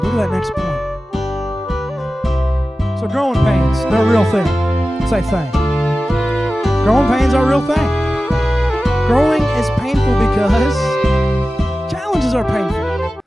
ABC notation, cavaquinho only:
X:1
M:2/4
L:1/8
Q:"Swing" 1/4=109
K:C
V:1 name="Cavaquinho"
[^FAcd]2 [FAcd]2 | [DGBd]2 [DGBd] [GBd] | [EGce]2 [EGce] [Gce] | [EGce]2 [EGce]2 |
[FAcf]2 [FAcf] [Acf] | [DAdf]2 [DAdf]2 | [DGBd]2 [DGBd] [GBd] | [E^GBd]2 [EGBd]2 |
[^FAcd]2 [FAcd]2 | [DGBd]2 [DGBd]2 | [EGce]2 [EGce]2 | [K:Am] [EAce]2 [EAce]2 |]